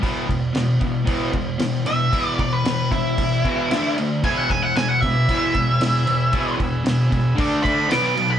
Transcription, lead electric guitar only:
1.87 2.26 E5 loud
2.26 2.38 D5 loud
2.40 2.53 D5 medium
2.53 2.91 B4 medium
2.91 3.94 E4 loud
4.24 4.37 G#5 loud
4.37 4.50 F#5 medium
4.50 4.63 G#5 loud
4.63 4.76 F#5 loud
4.76 4.88 G#5 loud
4.88 5.01 F#5 medium
5.01 6.55 E5 loud
7.63 7.89 B5 loud
7.92 8.03 D6 loud
8.04 8.30 D6 loud
8.31 8.39 B5 loud

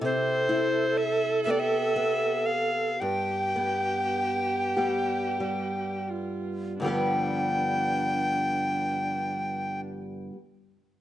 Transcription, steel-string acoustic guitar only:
0.00 2.99 C3 medium
0.00 1.46 C4 medium
0.00 0.49 E4 medium
0.00 0.12 A4 medium
0.49 1.46 E4 medium
1.47 1.96 B3 soft
1.47 4.76 G4 medium
1.96 3.56 B3 medium
3.01 6.79 G2 medium
3.56 4.77 B3 soft
4.77 5.40 G3 soft
4.77 6.86 B3 soft
4.77 6.87 G4 soft
5.40 6.84 G3 soft
6.80 10.30 G2 medium
6.80 10.32 D3 medium
6.80 10.33 F3 medium
6.84 10.34 G3 medium
6.84 10.36 B3 medium
6.84 10.37 G4 medium

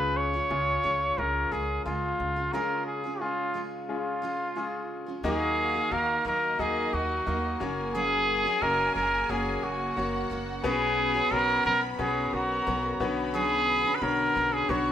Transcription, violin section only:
5.24 6.23 F#4 medium
5.24 6.23 F5 medium
6.26 7.58 D#4 medium
6.26 7.58 D#5 medium
7.61 9.93 G#4 medium
7.61 9.93 G#5 loud
9.97 10.63 F#4 medium
9.97 10.63 F#5 medium
10.65 12.30 B3 loud
10.65 12.30 B5 loud
12.33 12.99 A#4 medium
12.33 12.99 A#5 medium
13.00 14.66 B3 medium
13.00 14.66 B5 loud
14.70 14.91 C#5 medium
14.70 14.91 C#6 medium

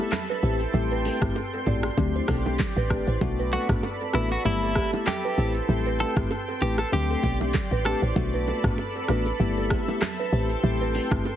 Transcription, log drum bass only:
0.43 0.66 A1 loud
0.74 1.10 A1 loud
1.22 1.32 G1 loud
1.67 1.90 A1 medium
1.98 2.21 D2 loud
2.29 2.65 B1 loud
2.76 3.00 A1 loud
3.07 3.18 A1 loud
3.21 3.57 B1 loud
3.69 3.80 A1 loud
4.14 4.37 A1 medium
4.45 4.81 G1 loud
5.38 5.61 A1 loud
5.69 6.05 A1 loud
6.17 6.27 G1 loud
6.62 6.85 A1 medium
6.92 7.16 D2 loud
7.24 7.59 B1 loud
7.71 7.95 A1 medium
8.02 8.13 A1 loud
8.16 8.52 B1 loud
8.64 8.75 A1 loud
9.09 9.32 A1 medium
9.40 9.76 G1 loud
10.33 10.56 A1 loud
10.64 11.00 A1 loud
11.11 11.22 G1 medium

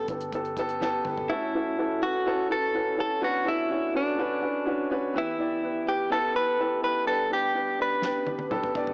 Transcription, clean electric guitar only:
1.30 2.04 E4 medium
2.03 2.47 F#4 loud
2.52 2.99 A4 loud
3.00 3.24 A4 loud
3.24 3.48 F#4 loud
3.48 3.96 E4 medium
3.97 4.87 D4 medium
5.18 5.90 E4 medium
5.89 6.12 G4 medium
6.12 6.36 A4 loud
6.36 6.80 B4 loud
6.84 7.07 B4 loud
7.07 7.32 A4 loud
7.33 7.81 G4 loud
7.82 8.72 B4 medium

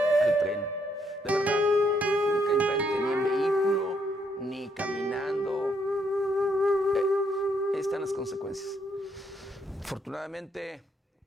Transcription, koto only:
0.00 1.34 C5 soft
0.00 1.42 D5 soft
1.29 1.52 G4 soft
1.46 2.01 G#4 medium
2.01 2.60 G#4 soft
2.60 2.85 G#4 soft
2.79 3.25 D#4 soft
3.25 4.79 G4 soft
4.79 9.05 G4 soft

